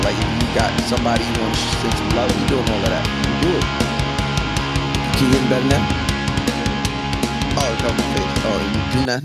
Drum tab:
CC |x---x---x---x---|x---x---x---x---|x---x---x---x---|x---x-----------|
RD |----------------|----------------|----------------|----------------|
SD |--------o-------|--------o-------|--------o-------|--------o-------|
T2 |----------------|----------------|----------------|------------o---|
FT |----------------|----------------|----------------|--------------o-|
BD |o-o-o-o-o-o-o-o-|o-o-o-o-o-o-o-o-|o-o-o-o-o-o-o-o-|o-o-o-o-o---o---|

CC |----------------|----------------|
RD |b---b---b---b---|b---b-----------|
SD |----o-------o---|----o---o-------|
T2 |----------------|------------o---|
FT |----------------|--------------o-|
BD |o-oo--o-o--o--oo|o-oo--o-o-------|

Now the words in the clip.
Like if you got somebody you want to send some love, we doing all of that. We do it. Can you hear me better now? Oh, it's covering my face. Oh, and we do not